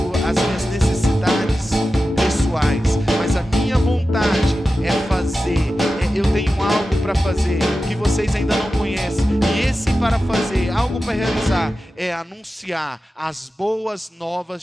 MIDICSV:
0, 0, Header, 1, 5, 480
1, 0, Start_track
1, 0, Key_signature, 3, "major"
1, 0, Tempo, 452830
1, 865, Time_signature, 4, 2, 24, 8
1, 14079, End_track
2, 0, Start_track
2, 0, Title_t, "Tine electric piano"
2, 0, Program_c, 0, 4
2, 149, Note_on_c, 0, 62, 76
2, 150, Note_on_c, 0, 57, 92
2, 152, Note_on_c, 0, 66, 88
2, 153, Note_on_c, 0, 69, 98
2, 340, Note_off_c, 0, 62, 0
2, 341, Note_off_c, 0, 57, 0
2, 342, Note_off_c, 0, 66, 0
2, 342, Note_off_c, 0, 69, 0
2, 396, Note_on_c, 0, 76, 68
2, 401, Note_on_c, 0, 68, 54
2, 619, Note_off_c, 0, 76, 0
2, 621, Note_off_c, 0, 68, 0
2, 631, Note_on_c, 0, 74, 72
2, 635, Note_on_c, 0, 66, 60
2, 866, Note_on_c, 0, 57, 94
2, 867, Note_on_c, 0, 61, 83
2, 867, Note_on_c, 0, 64, 82
2, 868, Note_on_c, 0, 69, 99
2, 993, Note_off_c, 0, 57, 0
2, 994, Note_off_c, 0, 61, 0
2, 994, Note_off_c, 0, 64, 0
2, 995, Note_off_c, 0, 69, 0
2, 1083, Note_off_c, 0, 74, 0
2, 1085, Note_off_c, 0, 66, 0
2, 1102, Note_on_c, 0, 61, 85
2, 1103, Note_on_c, 0, 57, 98
2, 1104, Note_on_c, 0, 64, 89
2, 1105, Note_on_c, 0, 69, 111
2, 1231, Note_off_c, 0, 61, 0
2, 1232, Note_off_c, 0, 57, 0
2, 1232, Note_off_c, 0, 64, 0
2, 1233, Note_off_c, 0, 69, 0
2, 1339, Note_on_c, 0, 57, 92
2, 1341, Note_on_c, 0, 61, 84
2, 1341, Note_on_c, 0, 64, 81
2, 1344, Note_on_c, 0, 69, 99
2, 1598, Note_off_c, 0, 57, 0
2, 1599, Note_off_c, 0, 61, 0
2, 1599, Note_off_c, 0, 64, 0
2, 1600, Note_off_c, 0, 69, 0
2, 1818, Note_on_c, 0, 61, 80
2, 1820, Note_on_c, 0, 57, 93
2, 1822, Note_on_c, 0, 64, 82
2, 1824, Note_on_c, 0, 69, 104
2, 1948, Note_off_c, 0, 61, 0
2, 1949, Note_off_c, 0, 57, 0
2, 1950, Note_off_c, 0, 64, 0
2, 1951, Note_off_c, 0, 69, 0
2, 2061, Note_on_c, 0, 57, 94
2, 2061, Note_on_c, 0, 64, 86
2, 2063, Note_on_c, 0, 69, 105
2, 2065, Note_on_c, 0, 61, 81
2, 2253, Note_off_c, 0, 57, 0
2, 2254, Note_off_c, 0, 64, 0
2, 2255, Note_off_c, 0, 69, 0
2, 2256, Note_off_c, 0, 61, 0
2, 2421, Note_on_c, 0, 57, 85
2, 2422, Note_on_c, 0, 68, 96
2, 2423, Note_on_c, 0, 61, 81
2, 2424, Note_on_c, 0, 64, 78
2, 2613, Note_off_c, 0, 57, 0
2, 2614, Note_off_c, 0, 61, 0
2, 2614, Note_off_c, 0, 68, 0
2, 2615, Note_off_c, 0, 64, 0
2, 2783, Note_on_c, 0, 57, 88
2, 2784, Note_on_c, 0, 64, 79
2, 2784, Note_on_c, 0, 69, 100
2, 2785, Note_on_c, 0, 61, 83
2, 2909, Note_off_c, 0, 57, 0
2, 2910, Note_off_c, 0, 61, 0
2, 2910, Note_off_c, 0, 64, 0
2, 2910, Note_off_c, 0, 69, 0
2, 3021, Note_on_c, 0, 61, 84
2, 3022, Note_on_c, 0, 57, 92
2, 3025, Note_on_c, 0, 69, 100
2, 3026, Note_on_c, 0, 64, 86
2, 3148, Note_off_c, 0, 61, 0
2, 3149, Note_off_c, 0, 57, 0
2, 3150, Note_off_c, 0, 64, 0
2, 3150, Note_off_c, 0, 69, 0
2, 3267, Note_on_c, 0, 57, 91
2, 3268, Note_on_c, 0, 64, 80
2, 3270, Note_on_c, 0, 61, 78
2, 3270, Note_on_c, 0, 69, 91
2, 3519, Note_off_c, 0, 57, 0
2, 3520, Note_off_c, 0, 64, 0
2, 3521, Note_off_c, 0, 61, 0
2, 3521, Note_off_c, 0, 69, 0
2, 3741, Note_on_c, 0, 57, 88
2, 3742, Note_on_c, 0, 64, 79
2, 3744, Note_on_c, 0, 61, 84
2, 3745, Note_on_c, 0, 69, 103
2, 3868, Note_off_c, 0, 57, 0
2, 3868, Note_off_c, 0, 64, 0
2, 3869, Note_off_c, 0, 61, 0
2, 3869, Note_off_c, 0, 69, 0
2, 3979, Note_on_c, 0, 57, 84
2, 3980, Note_on_c, 0, 64, 80
2, 3980, Note_on_c, 0, 69, 91
2, 3981, Note_on_c, 0, 61, 80
2, 4170, Note_off_c, 0, 57, 0
2, 4171, Note_off_c, 0, 61, 0
2, 4171, Note_off_c, 0, 64, 0
2, 4171, Note_off_c, 0, 69, 0
2, 4220, Note_on_c, 0, 73, 75
2, 4334, Note_on_c, 0, 57, 87
2, 4336, Note_on_c, 0, 61, 74
2, 4336, Note_on_c, 0, 69, 93
2, 4337, Note_on_c, 0, 64, 76
2, 4527, Note_off_c, 0, 57, 0
2, 4529, Note_off_c, 0, 61, 0
2, 4529, Note_off_c, 0, 64, 0
2, 4529, Note_off_c, 0, 69, 0
2, 4664, Note_off_c, 0, 73, 0
2, 4695, Note_on_c, 0, 64, 80
2, 4698, Note_on_c, 0, 61, 83
2, 4699, Note_on_c, 0, 69, 93
2, 4888, Note_off_c, 0, 64, 0
2, 4889, Note_off_c, 0, 61, 0
2, 4890, Note_off_c, 0, 69, 0
2, 5056, Note_on_c, 0, 61, 81
2, 5058, Note_on_c, 0, 64, 78
2, 5061, Note_on_c, 0, 69, 91
2, 5248, Note_off_c, 0, 61, 0
2, 5249, Note_off_c, 0, 64, 0
2, 5250, Note_off_c, 0, 69, 0
2, 5416, Note_on_c, 0, 64, 70
2, 5418, Note_on_c, 0, 61, 78
2, 5421, Note_on_c, 0, 69, 87
2, 5608, Note_off_c, 0, 64, 0
2, 5609, Note_off_c, 0, 61, 0
2, 5610, Note_off_c, 0, 69, 0
2, 5770, Note_on_c, 0, 61, 81
2, 5775, Note_on_c, 0, 64, 73
2, 5777, Note_on_c, 0, 69, 87
2, 5901, Note_off_c, 0, 61, 0
2, 5903, Note_off_c, 0, 64, 0
2, 5904, Note_off_c, 0, 69, 0
2, 6015, Note_on_c, 0, 61, 86
2, 6018, Note_on_c, 0, 69, 94
2, 6019, Note_on_c, 0, 64, 71
2, 6336, Note_off_c, 0, 61, 0
2, 6338, Note_off_c, 0, 64, 0
2, 6338, Note_off_c, 0, 69, 0
2, 6616, Note_on_c, 0, 62, 92
2, 6619, Note_on_c, 0, 66, 79
2, 6619, Note_on_c, 0, 69, 93
2, 6808, Note_off_c, 0, 62, 0
2, 6810, Note_off_c, 0, 66, 0
2, 6810, Note_off_c, 0, 69, 0
2, 6980, Note_on_c, 0, 62, 87
2, 6982, Note_on_c, 0, 66, 76
2, 6984, Note_on_c, 0, 69, 89
2, 7170, Note_off_c, 0, 62, 0
2, 7171, Note_off_c, 0, 66, 0
2, 7172, Note_off_c, 0, 69, 0
2, 7338, Note_on_c, 0, 66, 75
2, 7339, Note_on_c, 0, 62, 79
2, 7343, Note_on_c, 0, 69, 87
2, 7529, Note_off_c, 0, 66, 0
2, 7530, Note_off_c, 0, 62, 0
2, 7532, Note_off_c, 0, 69, 0
2, 7692, Note_on_c, 0, 62, 78
2, 7693, Note_on_c, 0, 66, 76
2, 7695, Note_on_c, 0, 69, 87
2, 7822, Note_off_c, 0, 62, 0
2, 7822, Note_off_c, 0, 66, 0
2, 7823, Note_off_c, 0, 69, 0
2, 7935, Note_on_c, 0, 62, 88
2, 7935, Note_on_c, 0, 66, 71
2, 7940, Note_on_c, 0, 69, 92
2, 8051, Note_off_c, 0, 66, 0
2, 8056, Note_on_c, 0, 74, 70
2, 8057, Note_off_c, 0, 69, 0
2, 8064, Note_on_c, 0, 66, 54
2, 8257, Note_off_c, 0, 62, 0
2, 8283, Note_off_c, 0, 74, 0
2, 8288, Note_off_c, 0, 66, 0
2, 8298, Note_on_c, 0, 78, 63
2, 8308, Note_on_c, 0, 69, 55
2, 8526, Note_off_c, 0, 69, 0
2, 8534, Note_on_c, 0, 61, 82
2, 8535, Note_on_c, 0, 64, 79
2, 8538, Note_on_c, 0, 69, 93
2, 8728, Note_off_c, 0, 61, 0
2, 8728, Note_off_c, 0, 64, 0
2, 8730, Note_off_c, 0, 69, 0
2, 8753, Note_off_c, 0, 78, 0
2, 8894, Note_on_c, 0, 61, 85
2, 8896, Note_on_c, 0, 69, 93
2, 8897, Note_on_c, 0, 64, 78
2, 9088, Note_off_c, 0, 61, 0
2, 9089, Note_off_c, 0, 69, 0
2, 9090, Note_off_c, 0, 64, 0
2, 9249, Note_on_c, 0, 61, 77
2, 9253, Note_on_c, 0, 64, 73
2, 9254, Note_on_c, 0, 69, 95
2, 9446, Note_off_c, 0, 61, 0
2, 9448, Note_off_c, 0, 64, 0
2, 9449, Note_off_c, 0, 69, 0
2, 9620, Note_on_c, 0, 61, 80
2, 9622, Note_on_c, 0, 64, 80
2, 9623, Note_on_c, 0, 69, 88
2, 9748, Note_off_c, 0, 61, 0
2, 9749, Note_off_c, 0, 64, 0
2, 9749, Note_off_c, 0, 69, 0
2, 9857, Note_on_c, 0, 61, 78
2, 9859, Note_on_c, 0, 64, 78
2, 9862, Note_on_c, 0, 69, 98
2, 10180, Note_off_c, 0, 61, 0
2, 10180, Note_off_c, 0, 64, 0
2, 10182, Note_off_c, 0, 69, 0
2, 10459, Note_on_c, 0, 64, 73
2, 10461, Note_on_c, 0, 59, 88
2, 10462, Note_on_c, 0, 68, 92
2, 10652, Note_off_c, 0, 64, 0
2, 10653, Note_off_c, 0, 59, 0
2, 10654, Note_off_c, 0, 68, 0
2, 10822, Note_on_c, 0, 59, 85
2, 10825, Note_on_c, 0, 64, 79
2, 10826, Note_on_c, 0, 68, 93
2, 11014, Note_off_c, 0, 59, 0
2, 11016, Note_off_c, 0, 64, 0
2, 11016, Note_off_c, 0, 68, 0
2, 11186, Note_on_c, 0, 59, 77
2, 11191, Note_on_c, 0, 64, 75
2, 11191, Note_on_c, 0, 68, 86
2, 11377, Note_off_c, 0, 59, 0
2, 11380, Note_off_c, 0, 64, 0
2, 11380, Note_off_c, 0, 68, 0
2, 11549, Note_on_c, 0, 59, 82
2, 11550, Note_on_c, 0, 64, 70
2, 11554, Note_on_c, 0, 68, 86
2, 11675, Note_off_c, 0, 59, 0
2, 11675, Note_off_c, 0, 64, 0
2, 11677, Note_off_c, 0, 68, 0
2, 11790, Note_on_c, 0, 59, 74
2, 11790, Note_on_c, 0, 64, 69
2, 11792, Note_on_c, 0, 68, 84
2, 11901, Note_off_c, 0, 68, 0
2, 11907, Note_off_c, 0, 64, 0
2, 11912, Note_on_c, 0, 76, 60
2, 11914, Note_on_c, 0, 68, 52
2, 12109, Note_off_c, 0, 59, 0
2, 12137, Note_off_c, 0, 76, 0
2, 12138, Note_off_c, 0, 68, 0
2, 12147, Note_on_c, 0, 61, 75
2, 12148, Note_on_c, 0, 64, 74
2, 12150, Note_on_c, 0, 69, 87
2, 12370, Note_off_c, 0, 61, 0
2, 12370, Note_off_c, 0, 64, 0
2, 12371, Note_off_c, 0, 69, 0
2, 14079, End_track
3, 0, Start_track
3, 0, Title_t, "Upright bass"
3, 0, Program_c, 1, 32
3, 144, Note_on_c, 1, 40, 90
3, 245, Note_off_c, 1, 40, 0
3, 262, Note_on_c, 1, 38, 100
3, 364, Note_off_c, 1, 38, 0
3, 382, Note_on_c, 1, 35, 92
3, 584, Note_off_c, 1, 35, 0
3, 618, Note_on_c, 1, 34, 100
3, 821, Note_off_c, 1, 34, 0
3, 861, Note_on_c, 1, 33, 114
3, 1063, Note_off_c, 1, 33, 0
3, 1100, Note_on_c, 1, 32, 108
3, 1302, Note_off_c, 1, 32, 0
3, 1341, Note_on_c, 1, 33, 92
3, 1642, Note_off_c, 1, 33, 0
3, 1693, Note_on_c, 1, 33, 93
3, 1797, Note_off_c, 1, 33, 0
3, 1815, Note_on_c, 1, 45, 102
3, 2018, Note_off_c, 1, 45, 0
3, 2057, Note_on_c, 1, 40, 86
3, 2259, Note_off_c, 1, 40, 0
3, 2287, Note_on_c, 1, 37, 90
3, 2493, Note_off_c, 1, 37, 0
3, 2539, Note_on_c, 1, 34, 102
3, 2740, Note_off_c, 1, 34, 0
3, 2780, Note_on_c, 1, 33, 109
3, 2980, Note_off_c, 1, 33, 0
3, 3021, Note_on_c, 1, 32, 93
3, 3221, Note_off_c, 1, 32, 0
3, 3251, Note_on_c, 1, 33, 90
3, 3554, Note_off_c, 1, 33, 0
3, 3608, Note_on_c, 1, 33, 92
3, 3712, Note_off_c, 1, 33, 0
3, 3736, Note_on_c, 1, 45, 103
3, 3937, Note_off_c, 1, 45, 0
3, 3973, Note_on_c, 1, 40, 99
3, 4376, Note_off_c, 1, 40, 0
3, 4450, Note_on_c, 1, 37, 93
3, 4653, Note_off_c, 1, 37, 0
3, 4696, Note_on_c, 1, 33, 103
3, 4896, Note_off_c, 1, 33, 0
3, 4936, Note_on_c, 1, 35, 93
3, 5136, Note_off_c, 1, 35, 0
3, 5417, Note_on_c, 1, 37, 92
3, 5617, Note_off_c, 1, 37, 0
3, 5648, Note_on_c, 1, 35, 90
3, 5851, Note_off_c, 1, 35, 0
3, 5892, Note_on_c, 1, 33, 87
3, 6094, Note_off_c, 1, 33, 0
3, 6371, Note_on_c, 1, 37, 90
3, 6573, Note_off_c, 1, 37, 0
3, 6612, Note_on_c, 1, 38, 101
3, 6814, Note_off_c, 1, 38, 0
3, 6853, Note_on_c, 1, 40, 94
3, 7054, Note_off_c, 1, 40, 0
3, 7330, Note_on_c, 1, 42, 88
3, 7532, Note_off_c, 1, 42, 0
3, 7573, Note_on_c, 1, 40, 98
3, 7775, Note_off_c, 1, 40, 0
3, 7805, Note_on_c, 1, 38, 89
3, 8211, Note_off_c, 1, 38, 0
3, 8287, Note_on_c, 1, 34, 96
3, 8491, Note_off_c, 1, 34, 0
3, 8533, Note_on_c, 1, 33, 105
3, 8735, Note_off_c, 1, 33, 0
3, 8776, Note_on_c, 1, 35, 89
3, 8977, Note_off_c, 1, 35, 0
3, 9253, Note_on_c, 1, 37, 85
3, 9456, Note_off_c, 1, 37, 0
3, 9499, Note_on_c, 1, 35, 93
3, 9699, Note_off_c, 1, 35, 0
3, 9737, Note_on_c, 1, 37, 89
3, 9938, Note_off_c, 1, 37, 0
3, 9972, Note_on_c, 1, 40, 97
3, 10176, Note_off_c, 1, 40, 0
3, 10217, Note_on_c, 1, 45, 96
3, 10419, Note_off_c, 1, 45, 0
3, 10458, Note_on_c, 1, 28, 107
3, 10660, Note_off_c, 1, 28, 0
3, 10703, Note_on_c, 1, 30, 84
3, 10903, Note_off_c, 1, 30, 0
3, 11180, Note_on_c, 1, 32, 85
3, 11382, Note_off_c, 1, 32, 0
3, 11535, Note_on_c, 1, 40, 83
3, 11639, Note_off_c, 1, 40, 0
3, 11665, Note_on_c, 1, 37, 83
3, 11765, Note_off_c, 1, 37, 0
3, 11790, Note_on_c, 1, 35, 88
3, 11989, Note_off_c, 1, 35, 0
3, 12028, Note_on_c, 1, 33, 76
3, 12127, Note_off_c, 1, 33, 0
3, 12150, Note_on_c, 1, 33, 97
3, 12371, Note_off_c, 1, 33, 0
3, 14079, End_track
4, 0, Start_track
4, 0, Title_t, "Muted upright bass strokes"
4, 5288, Note_on_c, 9, 29, 45
4, 5394, Note_off_c, 9, 29, 0
4, 6249, Note_on_c, 9, 29, 46
4, 6355, Note_off_c, 9, 29, 0
4, 7207, Note_on_c, 9, 29, 49
4, 7313, Note_off_c, 9, 29, 0
4, 9138, Note_on_c, 9, 29, 47
4, 9244, Note_off_c, 9, 29, 0
4, 11053, Note_on_c, 9, 29, 47
4, 11159, Note_off_c, 9, 29, 0
4, 14079, End_track
5, 0, Start_track
5, 0, Title_t, "Drums"
5, 149, Note_on_c, 9, 42, 77
5, 255, Note_off_c, 9, 42, 0
5, 386, Note_on_c, 9, 42, 103
5, 388, Note_on_c, 9, 38, 127
5, 492, Note_off_c, 9, 42, 0
5, 494, Note_off_c, 9, 38, 0
5, 512, Note_on_c, 9, 38, 41
5, 618, Note_off_c, 9, 38, 0
5, 621, Note_on_c, 9, 42, 67
5, 727, Note_off_c, 9, 42, 0
5, 859, Note_on_c, 9, 42, 96
5, 860, Note_on_c, 9, 36, 118
5, 965, Note_off_c, 9, 42, 0
5, 966, Note_off_c, 9, 36, 0
5, 1099, Note_on_c, 9, 36, 93
5, 1104, Note_on_c, 9, 42, 83
5, 1205, Note_off_c, 9, 36, 0
5, 1210, Note_off_c, 9, 42, 0
5, 1346, Note_on_c, 9, 42, 88
5, 1348, Note_on_c, 9, 38, 124
5, 1452, Note_off_c, 9, 42, 0
5, 1454, Note_off_c, 9, 38, 0
5, 1579, Note_on_c, 9, 36, 79
5, 1583, Note_on_c, 9, 42, 78
5, 1685, Note_off_c, 9, 36, 0
5, 1689, Note_off_c, 9, 42, 0
5, 1823, Note_on_c, 9, 42, 99
5, 1929, Note_off_c, 9, 42, 0
5, 2056, Note_on_c, 9, 36, 98
5, 2064, Note_on_c, 9, 42, 75
5, 2162, Note_off_c, 9, 36, 0
5, 2170, Note_off_c, 9, 42, 0
5, 2306, Note_on_c, 9, 42, 105
5, 2309, Note_on_c, 9, 38, 127
5, 2412, Note_off_c, 9, 42, 0
5, 2415, Note_off_c, 9, 38, 0
5, 2539, Note_on_c, 9, 36, 80
5, 2540, Note_on_c, 9, 42, 64
5, 2645, Note_off_c, 9, 36, 0
5, 2646, Note_off_c, 9, 42, 0
5, 2779, Note_on_c, 9, 42, 102
5, 2780, Note_on_c, 9, 36, 119
5, 2885, Note_off_c, 9, 42, 0
5, 2886, Note_off_c, 9, 36, 0
5, 3019, Note_on_c, 9, 36, 90
5, 3028, Note_on_c, 9, 42, 77
5, 3125, Note_off_c, 9, 36, 0
5, 3134, Note_off_c, 9, 42, 0
5, 3264, Note_on_c, 9, 42, 84
5, 3266, Note_on_c, 9, 38, 124
5, 3370, Note_off_c, 9, 42, 0
5, 3372, Note_off_c, 9, 38, 0
5, 3497, Note_on_c, 9, 36, 78
5, 3505, Note_on_c, 9, 42, 70
5, 3603, Note_off_c, 9, 36, 0
5, 3611, Note_off_c, 9, 42, 0
5, 3738, Note_on_c, 9, 36, 86
5, 3738, Note_on_c, 9, 42, 104
5, 3844, Note_off_c, 9, 36, 0
5, 3844, Note_off_c, 9, 42, 0
5, 3974, Note_on_c, 9, 36, 99
5, 3983, Note_on_c, 9, 42, 74
5, 4080, Note_off_c, 9, 36, 0
5, 4089, Note_off_c, 9, 42, 0
5, 4466, Note_on_c, 9, 38, 89
5, 4572, Note_off_c, 9, 38, 0
5, 4583, Note_on_c, 9, 38, 100
5, 4689, Note_off_c, 9, 38, 0
5, 4696, Note_on_c, 9, 36, 124
5, 4696, Note_on_c, 9, 42, 95
5, 4802, Note_off_c, 9, 36, 0
5, 4802, Note_off_c, 9, 42, 0
5, 4936, Note_on_c, 9, 36, 91
5, 4940, Note_on_c, 9, 42, 79
5, 5042, Note_off_c, 9, 36, 0
5, 5046, Note_off_c, 9, 42, 0
5, 5186, Note_on_c, 9, 42, 85
5, 5187, Note_on_c, 9, 38, 118
5, 5292, Note_off_c, 9, 42, 0
5, 5293, Note_off_c, 9, 38, 0
5, 5416, Note_on_c, 9, 36, 81
5, 5425, Note_on_c, 9, 42, 68
5, 5522, Note_off_c, 9, 36, 0
5, 5531, Note_off_c, 9, 42, 0
5, 5664, Note_on_c, 9, 42, 97
5, 5770, Note_off_c, 9, 42, 0
5, 5894, Note_on_c, 9, 36, 97
5, 5904, Note_on_c, 9, 42, 68
5, 6000, Note_off_c, 9, 36, 0
5, 6010, Note_off_c, 9, 42, 0
5, 6141, Note_on_c, 9, 42, 96
5, 6143, Note_on_c, 9, 38, 117
5, 6247, Note_off_c, 9, 42, 0
5, 6249, Note_off_c, 9, 38, 0
5, 6375, Note_on_c, 9, 36, 84
5, 6377, Note_on_c, 9, 42, 66
5, 6481, Note_off_c, 9, 36, 0
5, 6483, Note_off_c, 9, 42, 0
5, 6615, Note_on_c, 9, 36, 125
5, 6616, Note_on_c, 9, 42, 96
5, 6721, Note_off_c, 9, 36, 0
5, 6722, Note_off_c, 9, 42, 0
5, 6855, Note_on_c, 9, 36, 95
5, 6860, Note_on_c, 9, 42, 72
5, 6961, Note_off_c, 9, 36, 0
5, 6966, Note_off_c, 9, 42, 0
5, 6979, Note_on_c, 9, 38, 32
5, 7085, Note_off_c, 9, 38, 0
5, 7097, Note_on_c, 9, 42, 82
5, 7099, Note_on_c, 9, 38, 115
5, 7203, Note_off_c, 9, 42, 0
5, 7205, Note_off_c, 9, 38, 0
5, 7333, Note_on_c, 9, 36, 79
5, 7336, Note_on_c, 9, 42, 73
5, 7439, Note_off_c, 9, 36, 0
5, 7442, Note_off_c, 9, 42, 0
5, 7576, Note_on_c, 9, 36, 84
5, 7582, Note_on_c, 9, 42, 96
5, 7682, Note_off_c, 9, 36, 0
5, 7688, Note_off_c, 9, 42, 0
5, 7820, Note_on_c, 9, 42, 68
5, 7926, Note_off_c, 9, 42, 0
5, 8063, Note_on_c, 9, 42, 99
5, 8065, Note_on_c, 9, 38, 127
5, 8169, Note_off_c, 9, 42, 0
5, 8171, Note_off_c, 9, 38, 0
5, 8295, Note_on_c, 9, 42, 66
5, 8401, Note_off_c, 9, 42, 0
5, 8530, Note_on_c, 9, 42, 94
5, 8535, Note_on_c, 9, 36, 111
5, 8636, Note_off_c, 9, 42, 0
5, 8641, Note_off_c, 9, 36, 0
5, 8775, Note_on_c, 9, 36, 96
5, 8778, Note_on_c, 9, 42, 76
5, 8881, Note_off_c, 9, 36, 0
5, 8884, Note_off_c, 9, 42, 0
5, 9018, Note_on_c, 9, 42, 82
5, 9020, Note_on_c, 9, 38, 120
5, 9124, Note_off_c, 9, 42, 0
5, 9126, Note_off_c, 9, 38, 0
5, 9257, Note_on_c, 9, 36, 76
5, 9262, Note_on_c, 9, 42, 73
5, 9363, Note_off_c, 9, 36, 0
5, 9368, Note_off_c, 9, 42, 0
5, 9504, Note_on_c, 9, 42, 94
5, 9610, Note_off_c, 9, 42, 0
5, 9736, Note_on_c, 9, 36, 86
5, 9747, Note_on_c, 9, 42, 66
5, 9842, Note_off_c, 9, 36, 0
5, 9853, Note_off_c, 9, 42, 0
5, 9985, Note_on_c, 9, 42, 96
5, 9987, Note_on_c, 9, 38, 121
5, 10091, Note_off_c, 9, 42, 0
5, 10093, Note_off_c, 9, 38, 0
5, 10213, Note_on_c, 9, 42, 64
5, 10219, Note_on_c, 9, 36, 80
5, 10319, Note_off_c, 9, 42, 0
5, 10325, Note_off_c, 9, 36, 0
5, 10461, Note_on_c, 9, 36, 119
5, 10463, Note_on_c, 9, 42, 90
5, 10567, Note_off_c, 9, 36, 0
5, 10569, Note_off_c, 9, 42, 0
5, 10703, Note_on_c, 9, 36, 90
5, 10712, Note_on_c, 9, 42, 74
5, 10809, Note_off_c, 9, 36, 0
5, 10818, Note_off_c, 9, 42, 0
5, 10953, Note_on_c, 9, 42, 82
5, 10955, Note_on_c, 9, 38, 115
5, 11059, Note_off_c, 9, 42, 0
5, 11061, Note_off_c, 9, 38, 0
5, 11185, Note_on_c, 9, 36, 80
5, 11189, Note_on_c, 9, 42, 70
5, 11291, Note_off_c, 9, 36, 0
5, 11295, Note_off_c, 9, 42, 0
5, 11429, Note_on_c, 9, 36, 87
5, 11434, Note_on_c, 9, 42, 86
5, 11535, Note_off_c, 9, 36, 0
5, 11540, Note_off_c, 9, 42, 0
5, 11677, Note_on_c, 9, 42, 63
5, 11783, Note_off_c, 9, 42, 0
5, 11920, Note_on_c, 9, 38, 58
5, 12026, Note_off_c, 9, 38, 0
5, 12039, Note_on_c, 9, 38, 61
5, 12145, Note_off_c, 9, 38, 0
5, 12149, Note_on_c, 9, 36, 96
5, 12151, Note_on_c, 9, 49, 81
5, 12255, Note_off_c, 9, 36, 0
5, 12257, Note_off_c, 9, 49, 0
5, 14079, End_track
0, 0, End_of_file